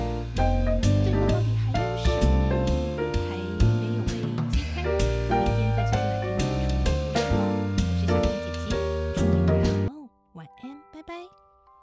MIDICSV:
0, 0, Header, 1, 4, 480
1, 0, Start_track
1, 0, Key_signature, -2, "major"
1, 0, Tempo, 464037
1, 370, Time_signature, 3, 2, 24, 8
1, 10220, End_track
2, 0, Start_track
2, 0, Title_t, "Grand piano"
2, 0, Program_c, 0, 0
2, 0, Note_on_c, 0, 57, 51
2, 0, Note_on_c, 0, 62, 50
2, 0, Note_on_c, 0, 65, 54
2, 0, Note_on_c, 0, 70, 61
2, 0, Note_on_c, 0, 77, 70
2, 171, Note_off_c, 0, 57, 0
2, 172, Note_off_c, 0, 70, 0
2, 173, Note_off_c, 0, 62, 0
2, 174, Note_off_c, 0, 65, 0
2, 191, Note_off_c, 0, 77, 0
2, 391, Note_on_c, 0, 72, 68
2, 399, Note_on_c, 0, 79, 92
2, 402, Note_on_c, 0, 75, 62
2, 672, Note_off_c, 0, 75, 0
2, 676, Note_off_c, 0, 79, 0
2, 688, Note_on_c, 0, 75, 82
2, 739, Note_off_c, 0, 75, 0
2, 857, Note_on_c, 0, 74, 74
2, 1130, Note_off_c, 0, 72, 0
2, 1144, Note_off_c, 0, 74, 0
2, 1166, Note_on_c, 0, 57, 65
2, 1166, Note_on_c, 0, 74, 75
2, 1170, Note_on_c, 0, 62, 56
2, 1171, Note_on_c, 0, 63, 57
2, 1176, Note_on_c, 0, 67, 73
2, 1313, Note_off_c, 0, 57, 0
2, 1315, Note_off_c, 0, 62, 0
2, 1316, Note_off_c, 0, 63, 0
2, 1318, Note_off_c, 0, 67, 0
2, 1319, Note_off_c, 0, 74, 0
2, 1319, Note_on_c, 0, 75, 69
2, 1390, Note_off_c, 0, 75, 0
2, 1802, Note_on_c, 0, 77, 95
2, 1826, Note_on_c, 0, 69, 71
2, 1826, Note_on_c, 0, 74, 68
2, 2095, Note_off_c, 0, 77, 0
2, 2101, Note_off_c, 0, 74, 0
2, 2117, Note_on_c, 0, 74, 105
2, 2129, Note_off_c, 0, 69, 0
2, 2138, Note_on_c, 0, 65, 65
2, 2145, Note_on_c, 0, 69, 69
2, 2275, Note_off_c, 0, 65, 0
2, 2287, Note_on_c, 0, 60, 49
2, 2289, Note_on_c, 0, 57, 57
2, 2290, Note_on_c, 0, 65, 61
2, 2295, Note_on_c, 0, 62, 51
2, 2564, Note_off_c, 0, 74, 0
2, 2592, Note_off_c, 0, 69, 0
2, 2593, Note_on_c, 0, 72, 93
2, 2599, Note_off_c, 0, 65, 0
2, 2607, Note_on_c, 0, 69, 58
2, 2614, Note_on_c, 0, 65, 68
2, 3016, Note_off_c, 0, 60, 0
2, 3017, Note_off_c, 0, 57, 0
2, 3020, Note_off_c, 0, 62, 0
2, 3042, Note_off_c, 0, 72, 0
2, 3078, Note_off_c, 0, 65, 0
2, 3081, Note_on_c, 0, 70, 77
2, 3093, Note_on_c, 0, 65, 57
2, 3099, Note_on_c, 0, 62, 51
2, 3208, Note_off_c, 0, 69, 0
2, 3707, Note_off_c, 0, 62, 0
2, 3712, Note_off_c, 0, 65, 0
2, 3718, Note_on_c, 0, 53, 45
2, 3722, Note_on_c, 0, 60, 46
2, 3722, Note_on_c, 0, 62, 47
2, 3727, Note_on_c, 0, 65, 53
2, 4164, Note_off_c, 0, 70, 0
2, 4451, Note_off_c, 0, 53, 0
2, 4453, Note_off_c, 0, 60, 0
2, 4454, Note_off_c, 0, 62, 0
2, 4456, Note_off_c, 0, 65, 0
2, 5009, Note_on_c, 0, 74, 90
2, 5015, Note_on_c, 0, 67, 65
2, 5021, Note_on_c, 0, 70, 66
2, 5450, Note_off_c, 0, 74, 0
2, 5471, Note_on_c, 0, 55, 68
2, 5472, Note_on_c, 0, 58, 57
2, 5475, Note_on_c, 0, 62, 57
2, 5476, Note_on_c, 0, 65, 76
2, 5485, Note_off_c, 0, 70, 0
2, 5494, Note_on_c, 0, 79, 102
2, 5500, Note_on_c, 0, 74, 74
2, 5501, Note_on_c, 0, 70, 74
2, 5611, Note_off_c, 0, 67, 0
2, 5624, Note_off_c, 0, 55, 0
2, 5624, Note_off_c, 0, 58, 0
2, 5626, Note_off_c, 0, 62, 0
2, 5626, Note_off_c, 0, 65, 0
2, 5978, Note_on_c, 0, 77, 90
2, 5980, Note_off_c, 0, 79, 0
2, 6094, Note_off_c, 0, 70, 0
2, 6094, Note_off_c, 0, 74, 0
2, 6128, Note_on_c, 0, 78, 96
2, 6135, Note_on_c, 0, 72, 70
2, 6139, Note_off_c, 0, 77, 0
2, 6140, Note_on_c, 0, 74, 74
2, 6417, Note_off_c, 0, 78, 0
2, 6420, Note_off_c, 0, 74, 0
2, 6436, Note_on_c, 0, 66, 73
2, 6436, Note_on_c, 0, 74, 87
2, 6583, Note_off_c, 0, 66, 0
2, 6589, Note_on_c, 0, 62, 55
2, 6594, Note_on_c, 0, 60, 51
2, 6598, Note_on_c, 0, 63, 52
2, 6599, Note_on_c, 0, 66, 62
2, 6882, Note_off_c, 0, 72, 0
2, 7095, Note_on_c, 0, 72, 84
2, 7103, Note_off_c, 0, 74, 0
2, 7328, Note_off_c, 0, 62, 0
2, 7330, Note_off_c, 0, 60, 0
2, 7332, Note_off_c, 0, 63, 0
2, 7332, Note_off_c, 0, 66, 0
2, 7393, Note_on_c, 0, 70, 69
2, 7395, Note_on_c, 0, 74, 68
2, 7398, Note_on_c, 0, 77, 88
2, 7412, Note_off_c, 0, 72, 0
2, 7555, Note_on_c, 0, 58, 64
2, 7558, Note_on_c, 0, 62, 52
2, 7564, Note_on_c, 0, 65, 56
2, 7566, Note_on_c, 0, 69, 67
2, 7842, Note_off_c, 0, 58, 0
2, 7843, Note_off_c, 0, 62, 0
2, 7846, Note_off_c, 0, 65, 0
2, 7847, Note_off_c, 0, 69, 0
2, 8315, Note_off_c, 0, 70, 0
2, 8316, Note_off_c, 0, 74, 0
2, 8354, Note_on_c, 0, 58, 70
2, 8356, Note_on_c, 0, 62, 61
2, 8358, Note_on_c, 0, 69, 78
2, 8358, Note_on_c, 0, 70, 64
2, 8359, Note_on_c, 0, 65, 66
2, 8365, Note_on_c, 0, 74, 102
2, 8387, Note_off_c, 0, 77, 0
2, 8506, Note_off_c, 0, 58, 0
2, 8507, Note_off_c, 0, 62, 0
2, 8508, Note_off_c, 0, 69, 0
2, 8509, Note_off_c, 0, 65, 0
2, 8964, Note_off_c, 0, 70, 0
2, 8968, Note_off_c, 0, 74, 0
2, 9011, Note_on_c, 0, 73, 78
2, 9013, Note_on_c, 0, 70, 62
2, 9022, Note_on_c, 0, 67, 59
2, 9482, Note_off_c, 0, 67, 0
2, 9487, Note_on_c, 0, 61, 59
2, 9489, Note_on_c, 0, 58, 57
2, 9492, Note_on_c, 0, 65, 57
2, 9498, Note_on_c, 0, 67, 67
2, 9763, Note_off_c, 0, 70, 0
2, 9796, Note_off_c, 0, 67, 0
2, 9801, Note_on_c, 0, 75, 72
2, 9811, Note_on_c, 0, 67, 60
2, 9812, Note_on_c, 0, 70, 59
2, 9827, Note_off_c, 0, 73, 0
2, 10219, Note_off_c, 0, 61, 0
2, 10220, Note_off_c, 0, 58, 0
2, 10220, Note_off_c, 0, 65, 0
2, 10220, Note_off_c, 0, 67, 0
2, 10220, Note_off_c, 0, 70, 0
2, 10220, Note_off_c, 0, 75, 0
2, 10220, End_track
3, 0, Start_track
3, 0, Title_t, "Upright bass"
3, 0, Program_c, 1, 32
3, 0, Note_on_c, 1, 34, 74
3, 360, Note_off_c, 1, 34, 0
3, 374, Note_on_c, 1, 29, 68
3, 837, Note_off_c, 1, 29, 0
3, 858, Note_on_c, 1, 31, 89
3, 1318, Note_off_c, 1, 31, 0
3, 1330, Note_on_c, 1, 33, 83
3, 1794, Note_off_c, 1, 33, 0
3, 1812, Note_on_c, 1, 34, 71
3, 2274, Note_off_c, 1, 34, 0
3, 2290, Note_on_c, 1, 36, 86
3, 2753, Note_off_c, 1, 36, 0
3, 2771, Note_on_c, 1, 38, 78
3, 3233, Note_off_c, 1, 38, 0
3, 3249, Note_on_c, 1, 41, 67
3, 3712, Note_off_c, 1, 41, 0
3, 3726, Note_on_c, 1, 45, 85
3, 4191, Note_off_c, 1, 45, 0
3, 4203, Note_on_c, 1, 46, 74
3, 4669, Note_off_c, 1, 46, 0
3, 4684, Note_on_c, 1, 39, 71
3, 5150, Note_off_c, 1, 39, 0
3, 5168, Note_on_c, 1, 34, 86
3, 5632, Note_off_c, 1, 34, 0
3, 5648, Note_on_c, 1, 33, 78
3, 6111, Note_off_c, 1, 33, 0
3, 6128, Note_on_c, 1, 32, 73
3, 6592, Note_off_c, 1, 32, 0
3, 6607, Note_on_c, 1, 36, 83
3, 7071, Note_off_c, 1, 36, 0
3, 7088, Note_on_c, 1, 38, 77
3, 7545, Note_off_c, 1, 38, 0
3, 7551, Note_on_c, 1, 43, 81
3, 8024, Note_off_c, 1, 43, 0
3, 8045, Note_on_c, 1, 41, 90
3, 8511, Note_off_c, 1, 41, 0
3, 8520, Note_on_c, 1, 40, 89
3, 8989, Note_off_c, 1, 40, 0
3, 8999, Note_on_c, 1, 39, 75
3, 9469, Note_off_c, 1, 39, 0
3, 9480, Note_on_c, 1, 41, 90
3, 9950, Note_off_c, 1, 41, 0
3, 9961, Note_on_c, 1, 43, 82
3, 10220, Note_off_c, 1, 43, 0
3, 10220, End_track
4, 0, Start_track
4, 0, Title_t, "Drums"
4, 375, Note_on_c, 9, 36, 18
4, 378, Note_on_c, 9, 51, 46
4, 479, Note_off_c, 9, 36, 0
4, 481, Note_off_c, 9, 51, 0
4, 855, Note_on_c, 9, 36, 21
4, 857, Note_on_c, 9, 44, 55
4, 857, Note_on_c, 9, 51, 62
4, 958, Note_off_c, 9, 36, 0
4, 961, Note_off_c, 9, 44, 0
4, 961, Note_off_c, 9, 51, 0
4, 1332, Note_on_c, 9, 36, 18
4, 1334, Note_on_c, 9, 51, 55
4, 1436, Note_off_c, 9, 36, 0
4, 1438, Note_off_c, 9, 51, 0
4, 1811, Note_on_c, 9, 36, 17
4, 1811, Note_on_c, 9, 51, 51
4, 1915, Note_off_c, 9, 36, 0
4, 1915, Note_off_c, 9, 51, 0
4, 2123, Note_on_c, 9, 51, 73
4, 2124, Note_on_c, 9, 36, 74
4, 2227, Note_off_c, 9, 36, 0
4, 2227, Note_off_c, 9, 51, 0
4, 2286, Note_on_c, 9, 44, 63
4, 2390, Note_off_c, 9, 44, 0
4, 2764, Note_on_c, 9, 51, 54
4, 2767, Note_on_c, 9, 36, 16
4, 2867, Note_off_c, 9, 51, 0
4, 2870, Note_off_c, 9, 36, 0
4, 3245, Note_on_c, 9, 51, 50
4, 3248, Note_on_c, 9, 36, 16
4, 3349, Note_off_c, 9, 51, 0
4, 3351, Note_off_c, 9, 36, 0
4, 3723, Note_on_c, 9, 51, 56
4, 3727, Note_on_c, 9, 36, 21
4, 3826, Note_off_c, 9, 51, 0
4, 3830, Note_off_c, 9, 36, 0
4, 4212, Note_on_c, 9, 38, 39
4, 4213, Note_on_c, 9, 44, 52
4, 4315, Note_off_c, 9, 38, 0
4, 4316, Note_off_c, 9, 44, 0
4, 4375, Note_on_c, 9, 47, 50
4, 4479, Note_off_c, 9, 47, 0
4, 4530, Note_on_c, 9, 47, 69
4, 4633, Note_off_c, 9, 47, 0
4, 4687, Note_on_c, 9, 36, 64
4, 4688, Note_on_c, 9, 49, 66
4, 4791, Note_off_c, 9, 36, 0
4, 4791, Note_off_c, 9, 49, 0
4, 5166, Note_on_c, 9, 36, 22
4, 5166, Note_on_c, 9, 44, 57
4, 5166, Note_on_c, 9, 51, 65
4, 5269, Note_off_c, 9, 36, 0
4, 5269, Note_off_c, 9, 44, 0
4, 5269, Note_off_c, 9, 51, 0
4, 5647, Note_on_c, 9, 36, 20
4, 5648, Note_on_c, 9, 51, 48
4, 5750, Note_off_c, 9, 36, 0
4, 5751, Note_off_c, 9, 51, 0
4, 6128, Note_on_c, 9, 36, 21
4, 6135, Note_on_c, 9, 51, 53
4, 6231, Note_off_c, 9, 36, 0
4, 6238, Note_off_c, 9, 51, 0
4, 6606, Note_on_c, 9, 36, 19
4, 6613, Note_on_c, 9, 44, 57
4, 6613, Note_on_c, 9, 51, 68
4, 6709, Note_off_c, 9, 36, 0
4, 6717, Note_off_c, 9, 44, 0
4, 6717, Note_off_c, 9, 51, 0
4, 6923, Note_on_c, 9, 51, 40
4, 7026, Note_off_c, 9, 51, 0
4, 7085, Note_on_c, 9, 36, 20
4, 7092, Note_on_c, 9, 44, 50
4, 7092, Note_on_c, 9, 51, 64
4, 7188, Note_off_c, 9, 36, 0
4, 7196, Note_off_c, 9, 44, 0
4, 7196, Note_off_c, 9, 51, 0
4, 7403, Note_on_c, 9, 38, 80
4, 7404, Note_on_c, 9, 51, 61
4, 7506, Note_off_c, 9, 38, 0
4, 7507, Note_off_c, 9, 51, 0
4, 8044, Note_on_c, 9, 36, 21
4, 8047, Note_on_c, 9, 44, 51
4, 8047, Note_on_c, 9, 51, 64
4, 8147, Note_off_c, 9, 36, 0
4, 8151, Note_off_c, 9, 44, 0
4, 8151, Note_off_c, 9, 51, 0
4, 8359, Note_on_c, 9, 51, 38
4, 8462, Note_off_c, 9, 51, 0
4, 8516, Note_on_c, 9, 51, 56
4, 8520, Note_on_c, 9, 36, 20
4, 8619, Note_off_c, 9, 51, 0
4, 8624, Note_off_c, 9, 36, 0
4, 8833, Note_on_c, 9, 51, 42
4, 8936, Note_off_c, 9, 51, 0
4, 9002, Note_on_c, 9, 51, 61
4, 9003, Note_on_c, 9, 36, 17
4, 9106, Note_off_c, 9, 36, 0
4, 9106, Note_off_c, 9, 51, 0
4, 9483, Note_on_c, 9, 47, 49
4, 9484, Note_on_c, 9, 44, 60
4, 9586, Note_off_c, 9, 47, 0
4, 9587, Note_off_c, 9, 44, 0
4, 9647, Note_on_c, 9, 47, 56
4, 9751, Note_off_c, 9, 47, 0
4, 9802, Note_on_c, 9, 47, 77
4, 9906, Note_off_c, 9, 47, 0
4, 9967, Note_on_c, 9, 38, 53
4, 10070, Note_off_c, 9, 38, 0
4, 10220, End_track
0, 0, End_of_file